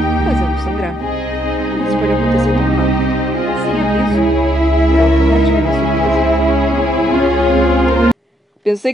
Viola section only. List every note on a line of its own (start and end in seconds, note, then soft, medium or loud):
0.00 0.77 D#4 soft
1.00 3.30 D#4 soft
3.34 3.74 F4 soft
3.74 4.15 D#4 soft
4.15 5.66 E4 soft
5.66 6.03 C#4 soft
6.03 6.39 C4 soft
6.39 6.75 C#4 soft
6.76 7.13 E4 medium
7.12 8.12 F4 medium